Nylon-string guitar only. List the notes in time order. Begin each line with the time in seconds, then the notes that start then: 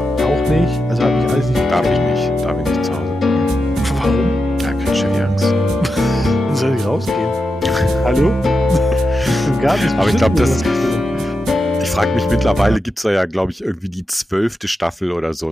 Already playing: C3 C4 D4 A4
0.17 A3 D4 F#4
0.45 B2
1.00 A3 D4 F#4
1.55 E3 G#3 D4 F#4
1.84 G#3 D4 F#4
2.65 F#2 F3 A#3 C#4
3.21 F3 A#3 C#4
3.77 C#3
4.03 F3 A#3 C#4
4.85 G2 F3 A#3 D4
5.41 F3 A#3 D4
5.96 C3 A#3 E4 A4
6.25 A#3 E4 A4
7.07 F3 C4 E4 A4
7.62 C4 E4 A4
8.16 C3
8.44 C4 E4 A4
9.27 A#2 G#3 C#4 F4
9.81 G#3 C#4 F4
10.37 D#3 G3 C#4 F4
10.65 G3 C#4 F4
11.47 F3 C4 D4 A4
12.02 C4 D4 A4
12.56 C3